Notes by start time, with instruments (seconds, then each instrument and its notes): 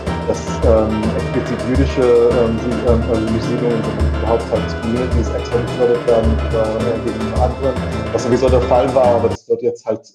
0.06 cello E2, nylon-string guitar E3 A#3 D4 G4, cavaquinho D4 A#4 E5 G5, pandeiro, tamborim, maracas, surdo
0.21 pandeiro, maracas, surdo
0.33 nylon-string guitar A#3 D4 G4, cavaquinho D4 A#4 E5 G5, pandeiro, maracas
0.47 cello E2, cavaquinho D4 A#4 E5 G5, pandeiro, tamborim, maracas, surdo
0.62 cello A#2, nylon-string guitar E3, pandeiro, tamborim, maracas, surdo
0.77 nylon-string guitar A#3 D4 G4, cavaquinho A#4 E5 G5, pandeiro, maracas
0.89 cavaquinho D4 A#4 E5 G5, pandeiro, surdo
1.03 cello E2, nylon-string guitar A3 C#4 G4, cavaquinho A#4 E5 G5, pandeiro, tamborim, maracas, surdo
1.18 cello D#2, nylon-string guitar D#3, cavaquinho D#4 G4 C#5 D#5, pandeiro, maracas, surdo
1.34 pandeiro, tamborim, maracas
1.46 cavaquinho D#4 G4 C#5 D#5, pandeiro, tamborim
1.59 nylon-string guitar A3 C#4 G4, cavaquinho G4 C#5 D#5, pandeiro, tamborim, maracas, surdo
1.75 cello D#2, nylon-string guitar A#2, pandeiro, tamborim, maracas, surdo
1.89 cavaquinho D#4 G4 C#5 D#5, pandeiro, tamborim, maracas
2.02 nylon-string guitar A3 C#4 G4, cavaquinho D#4 G4 C#5 D#5, pandeiro, maracas
2.15 cavaquinho G4 C#5 D#5, pandeiro, maracas
2.30 cello D2, nylon-string guitar D3 F3 C4 E4, cavaquinho D4 A4 C5 F5, pandeiro, tamborim, maracas, surdo
2.45 pandeiro, maracas, surdo
2.58 nylon-string guitar F3 C4 E4, cavaquinho D4 A4 C5 F5, pandeiro
2.71 cello D2, cavaquinho D4 A4 C5 F5, pandeiro, tamborim, maracas, surdo
2.87 cello A2, nylon-string guitar A2, pandeiro, tamborim, maracas, surdo
3.01 nylon-string guitar F3 C4 E4, cavaquinho A4 C5 F5, pandeiro, maracas
3.14 cavaquinho D4 A4 C5 F5, pandeiro, maracas
3.27 cello A2, nylon-string guitar F3 C4 E4, cavaquinho A4 C5 F5, pandeiro, tamborim, maracas, surdo
3.42 nylon-string guitar D3 F3 C4 E4, cello D3, cavaquinho D4 A4 C5 F5, pandeiro, maracas, surdo
3.58 pandeiro, tamborim, maracas
3.70 cavaquinho D4 A4 C5 F5, pandeiro, tamborim
3.83 nylon-string guitar F3 C4 E4, cavaquinho A4 C5 F5, pandeiro, tamborim, maracas, surdo
3.99 cello D2, nylon-string guitar A2, pandeiro, tamborim, maracas, surdo
4.13 cavaquinho D4 A4 C5 F5, pandeiro, tamborim, maracas
4.26 nylon-string guitar F3 C4 E4, cavaquinho D4 A4 C5 F5, pandeiro
4.39 cavaquinho A4 C5 F5, pandeiro, maracas
4.55 cello E2, nylon-string guitar E3 B3 D4 G#4, cavaquinho D4 G#4 B4 E5, pandeiro, tamborim, maracas, surdo
4.70 pandeiro, maracas, surdo
4.82 nylon-string guitar B3 D4 G#4, cavaquinho D4 G#4 B4 E5, pandeiro, maracas
4.95 cello E2, cavaquinho D4 G#4 B4 E5, pandeiro, tamborim, maracas, surdo
5.11 nylon-string guitar B2, cello B2, pandeiro, tamborim, maracas, surdo
5.25 nylon-string guitar B3 D4 G#4, cavaquinho G#4 B4 E5, pandeiro, maracas
5.38 cavaquinho D4 G#4 B4 E5, pandeiro
5.52 cello B2, nylon-string guitar B3 D4 G#4, cavaquinho G#4 B4 E5, pandeiro, tamborim, maracas, surdo
5.66 cello E3, nylon-string guitar E3 B3 D4 G#4, cavaquinho D4 G#4 B4 E5, pandeiro, maracas, surdo
5.82 pandeiro, tamborim, maracas
5.94 cello D3, cavaquinho D4 G#4 B4 E5, pandeiro, tamborim
6.07 nylon-string guitar B3 D4 G#4, cavaquinho G#4 B4 E5, pandeiro, tamborim, maracas, surdo
6.23 nylon-string guitar B2, cello C#3, pandeiro, tamborim, maracas, surdo
6.38 cavaquinho D4 G#4 B4 E5, pandeiro, tamborim, maracas
6.50 cello B2, nylon-string guitar B3 D4 G#4, cavaquinho D4 G#4 B4 E5, pandeiro, maracas
6.63 cavaquinho G#4 B4 E5, pandeiro, maracas
6.79 cello A2, nylon-string guitar A2 G3 C4 E4, cavaquinho G4 C5 E5 A5, pandeiro, tamborim, maracas, surdo
6.95 pandeiro, maracas, surdo
7.06 cavaquinho G4 C5 E5 A5, pandeiro, maracas
7.20 cello A2, cavaquinho G4 C5 E5 A5, pandeiro, tamborim, maracas, surdo
7.35 cello E2, nylon-string guitar E3 G3 C4 E4, pandeiro, tamborim, maracas, surdo
7.50 cavaquinho C5 E5 A5, pandeiro, maracas
7.62 nylon-string guitar G3 C4 E4, cavaquinho G4 C5 E5 A5, pandeiro
7.76 cello E2, nylon-string guitar G3 C4 E4, cavaquinho C5 E5 A5, pandeiro, tamborim, maracas, surdo
7.92 nylon-string guitar A2, cello A2, cavaquinho G4 C5 E5 A5, pandeiro, maracas, surdo
8.06 pandeiro, tamborim, maracas
8.18 nylon-string guitar G3 C4 E4, cavaquinho G4 C5 E5 A5, pandeiro, tamborim, maracas
8.32 cavaquinho C5 E5 A5, pandeiro, tamborim, maracas, surdo
8.48 cello F#2, nylon-string guitar E3, pandeiro, tamborim, maracas, surdo
8.62 nylon-string guitar G3 C4 E4, cavaquinho G4 C5 E5 A5, pandeiro, tamborim, maracas
8.74 cavaquinho G4 C5 E5 A5, pandeiro
8.87 nylon-string guitar F3 A#3 D4, cavaquinho C5 E5 A5, pandeiro, maracas
9.03 nylon-string guitar G2, cello G2, cavaquinho F4 A#4 D5 G5, pandeiro, tamborim, maracas, surdo
9.18 pandeiro, maracas, surdo
9.30 nylon-string guitar F3 A#3 D4, cavaquinho F4 A#4 D5, pandeiro, maracas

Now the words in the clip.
dass ähm, explizit jüdische, ähm, ähm, also nicht Siedlungen, sondern überhaupt halt Communities extra befördert werden über, äh, gegenüber anderen, was sowieso der Fall war, aber das wird jetzt halt